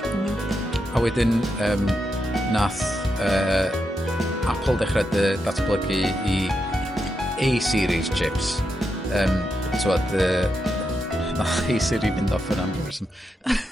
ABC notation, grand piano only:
X:1
M:4/4
L:1/16
Q:1/4=130
K:Elyd
V:1 name="Grand piano"
c3 B3 A2 B6 z2 | d4 f4 d4 d4 | c3 B3 A2 B6 z2 | d4 f4 g2 f4 g2- |
g2 f4 B8 z2 | d4 f4 d4 d4 | e3 d3 e2 f6 z2 |]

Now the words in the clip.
Mm -hmm. A wedyn, um, nath uh, Apple dechrau dy, datblygu i A-series chips. Um, tywod, uh, Mae Hey Siri fynd off yn am rhyw reswm.